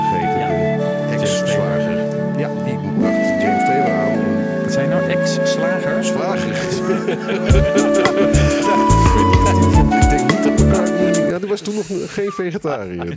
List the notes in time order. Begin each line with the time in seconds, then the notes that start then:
Already playing: D3 F#3 A3 D4 E4 A4 A5
0.22 F#5
0.50 E5
0.78 D5
2.97 G3 B3 C#4 G4 C#5
3.01 E3 E4 A4 E5
3.47 F#5
3.87 E5
4.15 C#5
5.25 F#4
7.49 D2 A3 D4 F#4 D5, kick, cabasa
7.76 A3 D4 E4 F#4 D5, cabasa
7.94 cabasa
8.05 cross-stick, cabasa
8.20 A3 D4 E4 F#4 D5
8.34 D2, cabasa
8.50 cabasa
8.62 B5, cabasa
8.76 A3 D4 E4 F#4 D5
8.89 A1, cabasa
9.06 F#2, kick, cabasa
9.15 A3 D4 E4 F#4 C#5, cabasa
9.33 kick, cross-stick
9.46 cabasa
9.60 A3 D4 E4 F#4 C#5, cabasa
9.74 D2 A5, kick, cabasa
9.91 F#5
10.00 A3 D4 E4 F#4 C#5, kick, cabasa
10.18 cabasa
10.29 E5, cross-stick, cabasa
10.44 A3 D4 E4 F#4 D5
10.58 D2 D5, cabasa
10.74 cabasa
10.86 cabasa
11.00 A3 D4 E4 F#4 D5
11.14 cabasa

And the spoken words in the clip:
vergeten, Ja. de ex-zwager. Ja, die bracht James Taylor aan. En Wat zijn nou ex-slager? Zwager. ik weet niet of die. voor- Ik denk niet dat McCartney. Ja, die was toen nog geen vegetariër.